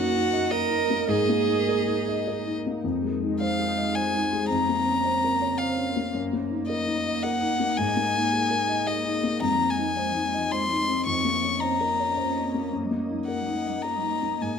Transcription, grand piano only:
0.00 1.05 F#2 medium
0.00 0.90 A#3 medium
0.00 0.13 D#4 medium
0.00 0.24 A#4 medium
0.13 0.43 D#4 medium
0.32 0.63 D#5 medium
0.51 0.82 A#4 medium
0.70 1.01 D#4 medium
0.90 1.09 A#3 medium
1.08 2.79 G#2 medium
1.29 1.60 A#3 medium
1.49 1.79 D#4 medium
1.69 1.99 A#4 medium
1.87 2.18 D#4 medium
2.08 2.38 D#5 medium
2.27 2.57 A#4 medium
2.47 2.76 D#4 medium
2.66 2.84 A#3 soft
2.84 4.46 F2 medium
3.03 3.32 G#3 soft
3.22 3.51 D#4 soft
3.41 3.69 C5 soft
3.59 3.88 G#4 medium
3.77 4.06 D#5 soft
3.95 4.24 C5 soft
4.14 4.43 D#4 soft
4.33 4.50 G#3 soft
4.51 6.10 F2 medium
4.69 4.97 A#3 soft
4.87 5.15 C#4 soft
5.05 5.33 C5 medium
5.24 5.52 A#4 soft
5.42 5.70 C#5 soft
5.61 5.89 C5 soft
5.78 6.07 C#4 soft
5.96 6.14 A#3 soft
6.14 7.74 F#2 medium
6.33 6.62 A#3 soft
6.51 6.80 D#4 soft
6.69 6.98 A#4 medium
6.87 7.16 D#4 medium
7.06 7.35 D#5 soft
7.24 7.53 A#4 soft
7.43 7.71 D#4 soft
7.60 7.78 A#3 soft
7.79 9.38 G#2 medium
7.96 8.25 A#3 soft
8.14 8.43 D#4 soft
8.33 8.62 G#4 medium
8.50 8.80 A#4 medium
8.69 8.98 D#5 medium
8.87 9.16 G#4 medium
9.05 9.34 D#4 soft
9.23 9.42 A#3 soft
9.41 11.02 F2 medium
9.60 9.89 C4 soft
9.78 10.07 D#4 soft
9.96 10.26 C5 soft
10.14 10.44 D#4 soft
10.34 10.63 D#5 medium
10.52 10.81 C5 soft
10.70 10.99 D#4 soft
10.88 11.06 C4 soft
11.06 12.68 F2 medium
11.25 11.54 A#3 soft
11.44 11.73 C#4 soft
11.62 11.91 C5 soft
11.81 12.09 A#4 soft
12.00 12.28 C#5 soft
12.17 12.46 C5 soft
12.36 12.65 C#4 soft
12.54 12.72 A#3 soft
12.73 14.36 F#2 soft
12.91 13.20 A#3 soft
13.10 13.38 D#4 soft
13.28 13.57 A#4 soft
13.47 13.76 D#4 soft
13.65 13.94 D#5 soft
13.84 14.14 A#4 soft
14.03 14.33 D#4 soft
14.22 14.40 A#3 soft
14.41 14.59 G#2 soft

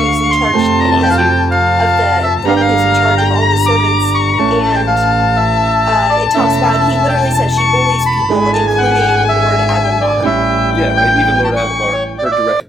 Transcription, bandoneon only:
0.00 0.31 C#6 medium
0.31 0.80 C6 medium
0.80 0.90 A#5 medium
0.92 0.97 A5 medium
1.03 1.09 G5 medium
1.10 1.16 F5 medium
1.18 1.48 G5 medium
1.51 2.18 F5 medium
2.23 2.33 E5 medium
2.48 2.53 F5 medium
2.57 2.61 G5 medium
2.61 3.14 F5 medium
3.18 3.28 G5 medium
3.41 3.52 A#5 medium
3.66 4.16 D6 medium
4.14 4.60 C#6 medium
4.63 4.76 A5 medium
4.76 4.81 G5 medium
4.87 5.38 F5 medium
5.37 6.07 E5 medium
6.10 6.21 D5 medium
6.35 7.11 E5 medium
7.09 7.32 G5 medium
7.33 7.44 A5 medium
7.58 8.03 C#6 medium
8.06 8.51 B5 medium
8.54 8.66 A5 medium
8.67 8.80 G#5 medium
8.78 9.24 F#5 medium
9.29 10.02 E5 medium
10.01 10.23 D5 medium
10.26 10.70 E5 medium
10.97 11.41 G5 medium
11.44 11.50 A5 medium
11.56 11.93 C#6 medium
11.93 12.03 C#5 medium
12.18 12.24 D5 medium
12.25 12.31 E5 medium
12.31 12.60 D5 medium

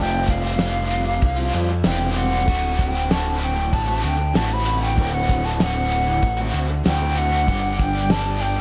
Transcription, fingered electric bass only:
0.00 1.18 F1 loud
1.22 1.51 C2 medium
1.54 1.83 F2 loud
1.86 2.48 E1 loud
2.48 3.69 D1 loud
3.73 4.02 A1 medium
4.04 4.33 D2 loud
4.36 4.99 A1 medium
4.98 6.19 D1 loud
6.23 6.51 A1 loud
6.53 6.82 D2 loud
6.86 7.49 D2 medium
7.48 8.61 G1 loud

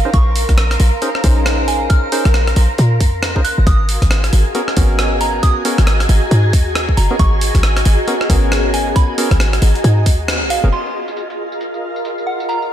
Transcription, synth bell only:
0.14 0.29 C#6 medium
1.68 1.79 G#5 medium
1.90 2.06 F6 loud
3.44 3.56 F#6 medium
3.67 3.82 D#6 medium
5.21 5.32 A#5 medium
5.43 5.59 D#6 medium
6.97 7.09 A#5 medium
7.19 7.35 C#6 medium
8.74 8.85 G#5 medium
8.96 9.11 B5 medium
10.50 10.62 F5 medium
10.73 10.88 C6 medium
12.27 12.38 F#5 medium
12.49 12.64 A#5 medium

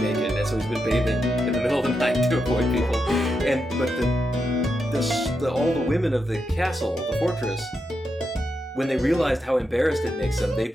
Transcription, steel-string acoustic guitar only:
0.00 0.26 A2 medium
0.00 0.13 D3 medium
0.00 0.13 A3 medium
0.00 0.13 D4 medium
0.00 0.13 F#4 medium
0.14 0.29 D4 soft
0.14 0.29 F#4 medium
0.29 0.59 G#2 medium
0.60 0.90 A2 medium
0.91 1.50 B2 medium
1.22 1.52 F#3 medium
1.22 1.52 B3 medium
1.22 1.52 D#4 medium
1.22 1.52 F#4 medium
1.53 2.12 F#2 medium
1.84 2.13 F#3 medium
1.84 2.14 B3 medium
1.84 2.14 D#4 medium
1.84 2.14 F#4 medium
2.15 2.74 B2 loud
2.46 2.76 F#3 medium
2.46 2.76 B3 medium
2.46 2.76 D#4 medium
2.46 2.76 F#4 medium
2.78 3.37 F#2 medium
3.09 3.38 F#3 medium
3.09 3.38 B3 medium
3.09 3.39 D#4 medium
3.09 3.39 F#4 loud
3.40 3.99 E2 medium
3.70 3.85 E3 medium
3.70 3.86 G#3 medium
3.70 3.86 B3 medium
3.70 3.85 E4 medium
3.86 4.02 B3 soft
3.86 4.01 E4 medium
4.02 4.61 B2 medium
4.33 4.62 E3 medium
4.33 4.62 G#3 medium
4.33 4.63 B3 loud
4.33 4.63 E4 loud
4.64 5.23 A2 medium
4.95 5.10 E3 medium
4.95 5.10 B3 medium
4.95 5.10 C#4 medium
4.95 5.08 E4 medium
5.10 5.25 C#4 soft
5.10 5.25 E4 medium
5.25 5.85 E2 medium
5.56 5.86 E3 medium
5.56 5.86 B3 medium
5.56 5.86 C#4 medium
5.56 5.87 E4 loud
6.34 6.49 G#4 medium
6.49 6.65 A4 medium
6.65 6.80 B4 medium
6.80 6.96 C#5 medium
6.97 7.12 D5 loud
7.12 7.27 C#5 medium
7.28 7.43 E5 medium
7.43 7.58 G#5 loud
7.58 7.74 F#5 medium
7.74 7.89 E5 medium
7.90 8.05 A4 medium
8.05 8.20 C#5 medium
8.21 8.35 E5 loud
8.36 8.79 F#5 loud
8.83 8.98 C#5 medium
8.98 9.13 B4 medium
9.14 9.23 F#4 loud
9.91 10.06 A4 medium
10.07 10.22 G4 medium
10.23 10.38 G#4 medium
10.38 10.53 B4 loud
10.53 10.64 C#5 medium

